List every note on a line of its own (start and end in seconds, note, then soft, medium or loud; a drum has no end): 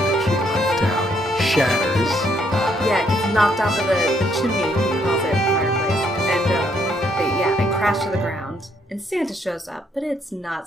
0.00 0.12 A#2 medium
0.00 0.12 D3 medium
0.00 0.11 D4 medium
0.00 0.13 D5 medium
0.00 0.15 D5 loud
0.09 0.25 D4 soft
0.09 0.25 G4 medium
0.09 0.13 E5 medium
0.13 0.24 D3 soft
0.13 0.23 A#4 medium
0.13 0.26 A#4 medium
0.13 0.25 A#4 medium
0.13 bodhran medium
0.23 0.40 A2 medium
0.23 0.41 D3 medium
0.23 0.40 A3 medium
0.23 0.40 C5 loud
0.23 0.40 C5 medium
0.23 0.38 C5 medium
0.23 0.27 D5 medium
0.23 bodhran medium
0.27 0.39 F4 medium
0.38 0.53 D3 soft
0.38 0.53 A3 medium
0.38 0.54 F4 medium
0.38 0.54 A4 medium
0.38 0.56 A4 medium
0.38 0.42 D5 medium
0.38 bodhran medium
0.43 0.57 A4 medium
0.54 0.69 A2 medium
0.54 0.69 D3 medium
0.54 0.69 A3 medium
0.54 0.68 F4 medium
0.54 0.68 C5 medium
0.54 0.71 C5 medium
0.54 0.73 C5 loud
0.54 bodhran medium
0.62 bodhran soft
0.69 0.81 D3 soft
0.69 0.81 A3 soft
0.69 0.82 F4 soft
0.69 0.81 A#4 medium
0.69 0.84 A#4 medium
0.69 0.87 A#4 medium
0.69 bodhran medium
0.81 0.97 A2 medium
0.81 0.97 D3 medium
0.81 0.97 A3 medium
0.81 0.96 F4 medium
0.81 0.96 A4 medium
0.81 1.09 A4 medium
0.81 bodhran medium
0.86 1.12 A4 loud
0.97 1.09 D3 medium
0.97 1.10 A3 medium
0.97 1.10 F4 medium
0.97 1.09 A#4 medium
0.97 bodhran medium
1.09 1.25 A2 medium
1.09 1.25 D3 medium
1.09 1.26 A3 medium
1.09 1.24 F4 medium
1.09 1.39 A4 medium
1.09 1.12 B4 medium
1.09 bodhran medium
1.14 1.42 A4 medium
1.26 1.40 D3 soft
1.26 1.40 A3 soft
1.26 1.39 F4 medium
1.26 bodhran medium
1.39 1.54 G2 medium
1.39 1.54 E3 medium
1.39 1.55 C4 medium
1.39 1.53 E4 loud
1.39 1.54 E5 medium
1.39 1.53 E5 medium
1.39 1.54 E5 loud
1.39 bodhran medium
1.53 1.67 E3 soft
1.53 1.68 C4 soft
1.53 1.67 E4 medium
1.53 1.65 D5 medium
1.53 1.63 D5 medium
1.53 1.67 D5 loud
1.53 bodhran medium
1.63 1.82 G2 medium
1.63 1.81 D5 medium
1.63 1.68 E5 loud
1.63 bodhran medium
1.68 1.83 E3 medium
1.68 1.83 C4 medium
1.68 1.82 E4 medium
1.68 1.82 D5 loud
1.68 1.85 D5 loud
1.75 bodhran soft
1.82 1.96 E3 soft
1.82 1.96 C4 soft
1.82 1.96 E4 soft
1.82 1.96 C5 medium
1.82 1.94 C5 medium
1.82 1.97 C5 medium
1.82 bodhran soft
1.95 2.11 G2 medium
1.95 2.11 E3 medium
1.95 2.11 C4 medium
1.95 2.09 E4 medium
1.95 2.09 A#4 medium
1.95 2.11 A#4 medium
1.95 2.15 A#4 loud
1.95 bodhran medium
2.10 2.23 E3 medium
2.10 2.24 C4 medium
2.10 2.23 E4 medium
2.10 2.21 C5 medium
2.10 2.20 C5 medium
2.10 2.26 C5 medium
2.10 bodhran medium
2.20 2.33 D5 medium
2.20 2.24 E5 medium
2.24 2.39 G2 medium
2.24 2.39 E3 medium
2.24 2.39 C4 medium
2.24 2.37 E4 medium
2.24 2.52 D5 medium
2.24 2.41 D5 medium
2.24 bodhran medium
2.33 2.50 A#4 loud
2.33 2.36 C5 medium
2.39 2.51 E3 soft
2.39 2.52 C4 soft
2.39 2.52 E4 soft
2.39 2.50 A#4 medium
2.39 bodhran medium
2.51 2.66 A2 medium
2.51 2.67 D3 loud
2.51 2.66 A3 medium
2.51 2.65 F4 medium
2.51 2.68 C5 loud
2.51 2.67 C5 medium
2.51 2.63 C5 medium
2.51 bodhran medium
2.63 2.79 F4 medium
2.63 2.80 A4 medium
2.63 2.66 D5 medium
2.67 2.79 D3 soft
2.67 2.80 A3 medium
2.67 2.78 A4 medium
2.67 2.79 A4 medium
2.67 bodhran medium
2.79 2.95 A2 medium
2.79 2.95 D3 medium
2.79 2.95 A3 medium
2.79 2.94 F4 medium
2.79 2.93 C5 loud
2.79 2.95 C5 medium
2.79 2.94 C5 medium
2.79 bodhran medium
2.88 bodhran soft
2.95 3.08 D3 soft
2.95 3.09 A3 soft
2.95 3.08 F4 medium
2.95 3.04 A#4 medium
2.95 3.07 A#4 medium
2.95 3.08 A#4 medium
2.95 bodhran medium
3.04 3.23 A2 medium
3.04 3.22 A4 medium
3.04 3.34 A4 medium
3.04 3.08 C5 medium
3.08 3.23 D3 medium
3.08 3.24 A3 medium
3.08 3.22 F4 medium
3.08 3.21 A4 medium
3.08 bodhran loud
3.21 3.36 A3 medium
3.21 3.36 F4 medium
3.21 3.34 A#4 medium
3.21 3.36 A#4 medium
3.21 bodhran medium
3.26 3.36 D3 soft
3.35 3.51 A2 medium
3.35 3.51 D3 medium
3.35 3.52 A3 medium
3.35 3.50 F4 medium
3.35 3.64 A4 medium
3.35 3.65 A4 medium
3.35 3.63 A4 medium
3.35 bodhran medium
3.52 3.66 D3 soft
3.52 3.65 A3 soft
3.52 3.64 F4 soft
3.52 bodhran soft
3.64 3.80 A2 medium
3.64 3.80 E3 medium
3.64 3.80 C4 medium
3.64 3.78 G4 medium
3.64 3.90 E5 medium
3.64 3.76 E5 medium
3.64 3.81 E5 loud
3.64 bodhran medium
3.76 3.92 G4 medium
3.76 3.92 D5 medium
3.76 3.89 D5 medium
3.76 3.80 G5 medium
3.80 3.92 E3 soft
3.80 3.93 C4 soft
3.80 bodhran medium
3.89 4.07 A2 medium
3.89 4.06 D5 medium
3.89 3.93 E5 medium
3.89 bodhran medium
3.93 4.08 E3 medium
3.93 4.07 C4 medium
3.93 4.06 G4 medium
3.93 4.04 D5 medium
3.93 4.09 D5 loud
4.04 4.20 C4 soft
4.04 4.20 G4 medium
4.04 4.20 C5 medium
4.04 4.23 C5 medium
4.04 4.20 C5 medium
4.04 4.08 E5 medium
4.04 bodhran medium
4.10 4.20 E3 soft
4.20 4.35 A2 medium
4.20 4.36 E3 medium
4.20 4.35 C4 medium
4.20 4.33 G4 medium
4.20 4.32 A#4 medium
4.20 4.49 A#4 medium
4.20 4.37 A#4 loud
4.20 bodhran medium
4.32 4.48 G4 medium
4.32 4.36 D5 medium
4.32 bodhran medium
4.36 4.47 E3 medium
4.36 4.47 C4 medium
4.36 4.47 C5 medium
4.36 4.44 C5 medium
4.44 4.63 A2 medium
4.44 4.65 D5 medium
4.44 4.48 E5 medium
4.48 4.63 E3 medium
4.48 4.63 C4 medium
4.48 4.61 G4 medium
4.48 4.64 D5 medium
4.48 4.63 D5 loud
4.48 bodhran medium
4.63 4.74 E3 soft
4.63 4.74 C4 medium
4.63 4.75 G4 medium
4.63 4.75 A#4 medium
4.63 4.73 A#4 medium
4.63 bodhran medium
4.73 4.91 A#2 medium
4.73 4.91 E3 medium
4.73 4.90 C4 medium
4.73 4.89 G4 medium
4.73 4.94 C5 medium
4.73 4.92 C5 medium
4.73 4.91 C5 medium
4.73 4.77 D5 medium
4.73 bodhran medium
4.91 5.04 E3 soft
4.91 5.04 C4 soft
4.91 5.04 G4 medium
4.91 5.05 A4 medium
4.91 5.04 A4 medium
4.91 5.03 A4 medium
4.91 bodhran medium
5.04 5.19 A#2 medium
5.04 5.20 E3 medium
5.04 5.19 C4 medium
5.04 5.18 G4 medium
5.04 5.20 A#4 medium
5.04 5.19 A#4 medium
5.04 5.21 A#4 medium
5.04 bodhran medium
5.12 bodhran soft
5.19 5.31 E3 soft
5.19 5.32 C4 soft
5.19 5.33 G4 medium
5.19 5.32 A4 medium
5.19 5.33 A4 medium
5.19 5.29 A4 medium
5.19 bodhran medium
5.29 5.47 A#2 medium
5.29 5.48 E3 medium
5.29 5.47 C4 medium
5.29 5.59 G4 medium
5.29 5.58 G4 medium
5.29 5.33 B4 medium
5.29 bodhran medium
5.33 5.59 G4 medium
5.33 5.46 G4 medium
5.47 5.60 E3 soft
5.47 5.61 C4 medium
5.47 5.61 G4 medium
5.47 bodhran medium
5.58 5.76 A#2 medium
5.58 5.76 E3 medium
5.58 5.87 G4 medium
5.58 5.62 A4 medium
5.58 bodhran medium
5.62 5.76 C4 medium
5.62 5.90 G4 medium
5.62 5.75 G4 medium
5.62 5.92 G4 medium
5.76 5.90 E3 soft
5.76 5.90 C4 soft
5.76 5.89 G4 soft
5.76 bodhran medium
5.87 6.05 C3 medium
5.87 6.05 F3 medium
5.87 6.05 A3 medium
5.87 6.03 F4 medium
5.87 6.02 E5 medium
5.87 6.05 E5 loud
5.87 6.06 E5 medium
5.87 bodhran medium
6.03 6.18 A3 medium
6.03 6.18 F4 medium
6.03 6.14 D5 medium
6.03 6.16 D5 medium
6.03 6.14 D5 medium
6.03 bodhran medium
6.07 6.18 F3 soft
6.14 6.30 D5 medium
6.14 6.34 D5 loud
6.14 6.46 D5 medium
6.14 6.17 E5 medium
6.14 bodhran medium
6.19 6.33 C3 medium
6.19 6.33 F3 medium
6.19 6.33 A3 medium
6.19 6.32 F4 medium
6.25 bodhran soft
6.31 6.47 A3 soft
6.31 6.46 F4 medium
6.31 6.44 C5 medium
6.31 6.48 C5 medium
6.31 bodhran medium
6.35 6.46 F3 soft
6.44 6.61 C3 medium
6.44 6.61 F3 medium
6.44 6.58 A#4 medium
6.44 6.62 A#4 medium
6.44 6.64 A#4 loud
6.44 bodhran medium
6.49 6.62 A3 medium
6.49 6.60 F4 medium
6.59 6.74 F4 medium
6.59 6.73 C5 medium
6.59 6.75 C5 medium
6.59 6.74 C5 medium
6.59 bodhran medium
6.63 6.73 F3 medium
6.63 6.74 A3 medium
6.73 6.88 C3 medium
6.73 6.89 F3 medium
6.73 6.89 A3 medium
6.73 6.87 F4 medium
6.73 7.00 D5 medium
6.73 6.91 D5 medium
6.73 6.86 D5 medium
6.73 bodhran medium
6.86 7.02 A3 soft
6.86 7.02 F4 medium
6.86 7.04 C5 medium
6.86 6.90 E5 medium
6.86 bodhran medium
6.90 7.03 F3 soft
6.90 6.99 C5 medium
6.99 7.17 A#2 medium
6.99 7.17 D3 medium
6.99 7.82 G4 medium
6.99 7.86 G4 medium
6.99 7.83 G4 medium
6.99 7.03 D5 medium
6.99 bodhran medium
7.04 7.17 D4 medium
7.04 7.16 G4 medium
7.17 7.31 D3 soft
7.17 7.31 D4 medium
7.17 7.30 G4 soft
7.17 bodhran medium
7.30 7.46 A#2 medium
7.30 7.46 D3 medium
7.30 7.46 D4 medium
7.30 7.44 G4 medium
7.30 bodhran medium
7.38 bodhran soft
7.45 7.57 D3 soft
7.45 7.58 D4 soft
7.45 7.58 G4 medium
7.45 bodhran medium
7.58 7.73 A#2 medium
7.58 7.73 D3 medium
7.58 7.73 D4 medium
7.58 7.71 G4 medium
7.58 bodhran medium
7.72 7.85 D3 medium
7.72 7.85 D4 medium
7.72 7.85 G4 medium
7.72 bodhran medium
7.85 8.00 A#2 medium
7.85 8.01 D3 medium
7.85 8.00 D4 loud
7.85 7.99 G4 medium
7.85 bodhran medium
8.00 8.14 D3 soft
8.00 8.14 D4 medium
8.00 8.14 G4 medium
8.00 bodhran medium
8.14 8.26 A#2 medium
8.14 8.26 D3 medium
8.14 8.27 D4 medium
8.14 8.27 G4 medium
8.14 bodhran medium